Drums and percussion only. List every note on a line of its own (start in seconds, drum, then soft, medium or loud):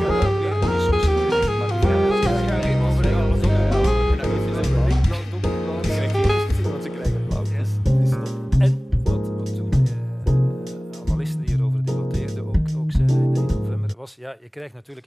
0.22 ride medium
0.62 snare soft
0.62 ride medium
0.89 kick medium
1.03 hi-hat pedal medium
1.03 ride medium
1.16 snare soft
1.29 snare soft
1.42 hi-hat pedal medium
1.42 ride medium
1.69 ride soft
1.82 ride medium
2.22 hi-hat pedal medium
2.22 ride medium
2.48 ride soft
2.63 ride medium
3.03 ride medium
3.30 kick soft
3.44 ride medium
3.71 snare medium
3.84 hi-hat pedal medium
3.84 ride medium
4.10 kick soft
4.24 ride medium
4.63 hi-hat pedal medium
4.63 ride medium
4.90 snare medium
4.90 ride soft
5.04 ride medium
5.44 ride medium
5.84 hi-hat pedal medium
5.84 ride medium
6.10 ride soft
6.24 snare soft
6.24 ride medium
6.50 kick medium
6.50 ride soft
6.64 closed hi-hat soft
7.04 closed hi-hat soft
7.31 closed hi-hat soft
7.45 closed hi-hat soft
7.85 closed hi-hat soft
8.26 closed hi-hat soft
8.52 closed hi-hat soft
8.66 closed hi-hat soft
9.06 closed hi-hat soft
9.46 closed hi-hat soft
9.73 closed hi-hat soft
9.86 closed hi-hat soft
10.27 closed hi-hat soft
10.66 closed hi-hat soft
10.93 closed hi-hat soft
11.07 closed hi-hat soft
11.47 closed hi-hat soft
11.87 closed hi-hat soft
12.14 closed hi-hat soft
12.28 closed hi-hat soft
12.68 closed hi-hat soft
13.08 closed hi-hat soft
13.35 closed hi-hat soft
13.49 closed hi-hat soft
13.89 closed hi-hat soft